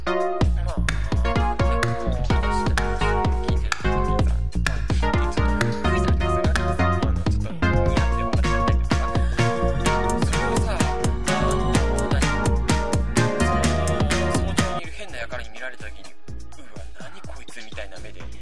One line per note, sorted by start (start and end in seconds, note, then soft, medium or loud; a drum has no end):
0.06 0.41 F#3 medium
0.06 0.41 F4 medium
0.06 0.41 D#5 medium
0.41 0.69 A#1 loud
0.41 kick loud
0.77 0.86 A#1 medium
0.88 1.07 G#1 loud
0.88 finger snap loud
1.12 1.30 A#1 medium
1.12 kick medium
1.24 1.32 A#3 medium
1.24 1.32 F4 medium
1.24 1.32 C#5 loud
1.36 1.51 A#3 loud
1.36 1.52 F4 medium
1.36 1.52 G#4 loud
1.36 kick loud
1.59 1.78 A#1 medium
1.59 2.05 A#3 medium
1.59 2.05 F4 medium
1.59 2.06 C#5 loud
1.59 kick medium
1.83 1.93 A#2 loud
1.83 finger snap loud
2.07 2.16 A#1 medium
2.19 2.28 F1 medium
2.30 2.58 F#1 loud
2.30 2.38 G#3 medium
2.30 2.38 F#4 medium
2.30 2.38 A#4 loud
2.30 kick loud
2.43 2.66 G#3 medium
2.43 2.66 F#4 medium
2.43 2.66 A#4 loud
2.66 2.75 F1 medium
2.66 kick medium
2.77 2.96 F#1 loud
2.77 2.93 G#3 loud
2.77 2.93 F#4 medium
2.77 2.93 A#4 loud
2.77 finger snap loud
3.01 3.19 G#1 medium
3.01 3.55 G#3 medium
3.01 3.55 F#4 medium
3.01 3.55 A#4 loud
3.25 kick medium
3.48 3.67 F#1 medium
3.48 kick medium
3.72 finger snap loud
3.84 3.93 G#1 medium
3.84 4.19 G#3 medium
3.84 4.19 F#4 medium
3.84 4.19 C5 medium
3.95 4.05 F#1 medium
4.08 4.17 G#1 medium
4.19 4.47 A#1 loud
4.19 kick loud
4.55 4.64 A#1 medium
4.66 4.85 G#1 medium
4.66 finger snap loud
4.90 5.08 A#1 loud
4.90 kick medium
5.02 5.10 G#3 loud
5.02 5.10 D4 medium
5.02 5.10 A#4 loud
5.13 5.29 G#3 loud
5.13 5.29 D4 medium
5.13 5.30 F4 loud
5.13 kick loud
5.37 5.56 A#1 medium
5.37 5.83 G#3 loud
5.37 5.83 D4 medium
5.37 5.83 A#4 loud
5.37 kick medium
5.61 5.71 A#2 loud
5.61 finger snap loud
5.84 5.94 D#2 loud
5.84 6.13 F#3 medium
5.84 6.13 F4 medium
5.84 6.13 D#5 loud
5.97 6.06 C#2 medium
6.08 6.36 D#2 loud
6.08 kick loud
6.20 6.44 F#3 medium
6.20 6.44 F4 medium
6.20 6.44 D#5 loud
6.44 6.53 C#2 medium
6.44 kick medium
6.55 6.74 D#2 loud
6.55 6.71 F#3 loud
6.55 6.71 F4 medium
6.55 6.71 D#5 loud
6.55 finger snap loud
6.79 6.97 F2 medium
6.79 7.03 F#3 medium
6.79 7.03 F4 medium
6.79 7.03 D#5 loud
7.03 7.21 F2 loud
7.03 kick medium
7.26 7.45 G#2 medium
7.26 kick medium
7.50 high tom medium
7.62 7.71 F2 medium
7.62 7.97 G#3 medium
7.62 7.96 F4 medium
7.62 7.97 C5 medium
7.73 7.83 F#1 loud
7.73 mid tom medium
7.86 7.95 G#1 medium
7.86 floor tom medium
7.97 8.25 A#1 loud
7.97 11.71 C#3 medium
7.97 9.84 F3 medium
7.97 8.28 A#3 medium
7.97 11.71 A#3 medium
7.97 8.28 F4 medium
7.97 9.84 F4 medium
7.97 8.28 C#5 loud
7.97 kick loud
7.97 snare soft
8.33 8.42 A#1 medium
8.33 kick medium
8.44 8.63 G#1 medium
8.44 8.75 A#3 medium
8.44 8.75 F4 medium
8.44 8.76 C#5 loud
8.44 snare medium
8.68 8.86 A#1 medium
8.68 kick medium
8.91 9.23 A#3 medium
8.91 9.23 F4 medium
8.91 9.23 C#5 medium
8.91 kick loud
8.91 snare medium
9.15 9.34 A#1 medium
9.15 kick medium
9.38 9.48 A#2 loud
9.38 9.70 A#3 medium
9.38 9.70 F4 medium
9.38 9.70 C#5 medium
9.38 snare medium
9.62 9.72 A#1 medium
9.75 9.84 F1 loud
9.86 10.14 F#1 loud
9.86 10.17 G#3 loud
9.86 13.37 G#3 medium
9.86 10.17 F#4 medium
9.86 11.73 F#4 medium
9.86 10.17 A#4 loud
9.86 snare medium
9.86 closed hi-hat medium
10.10 closed hi-hat medium
10.22 10.31 F1 medium
10.22 kick medium
10.33 10.52 F#1 loud
10.33 10.64 G#3 loud
10.33 10.64 F#4 medium
10.33 10.65 A#4 loud
10.33 snare medium
10.33 closed hi-hat medium
10.56 10.75 G#1 medium
10.56 kick medium
10.56 closed hi-hat medium
10.80 11.11 G#3 medium
10.80 11.12 F#4 medium
10.80 11.12 A#4 medium
10.80 kick loud
10.80 snare medium
10.80 closed hi-hat loud
11.04 11.23 F#1 medium
11.04 kick medium
11.04 closed hi-hat medium
11.27 11.59 G#3 medium
11.27 11.59 F#4 medium
11.27 11.59 C#5 medium
11.27 snare medium
11.27 closed hi-hat loud
11.40 11.49 G#1 medium
11.51 11.61 F#1 medium
11.51 closed hi-hat medium
11.64 11.73 G#1 medium
11.75 12.03 A#1 loud
11.75 13.39 D3 medium
11.75 12.06 G#3 loud
11.75 14.79 A#3 medium
11.75 12.06 D4 medium
11.75 14.79 F4 medium
11.75 12.06 A#4 loud
11.75 kick loud
11.75 snare medium
11.75 closed hi-hat medium
11.98 closed hi-hat medium
12.11 12.20 A#1 medium
12.11 kick medium
12.22 12.41 G#1 medium
12.22 12.53 G#3 loud
12.22 12.53 D4 medium
12.22 12.54 A#4 loud
12.22 snare medium
12.22 closed hi-hat medium
12.46 12.64 A#1 medium
12.46 kick medium
12.46 closed hi-hat medium
12.69 13.01 G#3 medium
12.69 13.01 D4 medium
12.69 13.01 A#4 loud
12.69 kick loud
12.69 snare medium
12.69 closed hi-hat loud
12.93 13.12 A#1 medium
12.93 kick medium
12.93 closed hi-hat medium
13.17 13.27 A#2 loud
13.17 13.40 G#3 medium
13.17 13.40 D4 medium
13.17 13.41 C5 medium
13.17 snare medium
13.17 closed hi-hat loud
13.40 13.50 D#2 loud
13.40 14.79 D#3 medium
13.40 13.98 F#3 medium
13.40 14.79 F#3 medium
13.40 13.98 F4 medium
13.40 13.98 D#5 loud
13.40 closed hi-hat medium
13.53 13.62 C#2 medium
13.64 13.92 D#2 loud
13.64 snare medium
13.64 closed hi-hat medium
13.88 closed hi-hat medium
14.00 14.09 C#2 medium
14.00 kick medium
14.11 14.30 D#2 medium
14.11 14.42 F#3 loud
14.11 14.42 F4 medium
14.11 14.43 D#5 loud
14.11 snare medium
14.11 closed hi-hat medium
14.34 14.53 F2 medium
14.34 kick medium
14.34 closed hi-hat medium
14.58 14.79 F#3 medium
14.58 14.79 F4 medium
14.58 14.79 D#5 loud
14.58 kick loud
14.58 snare medium
14.58 closed hi-hat loud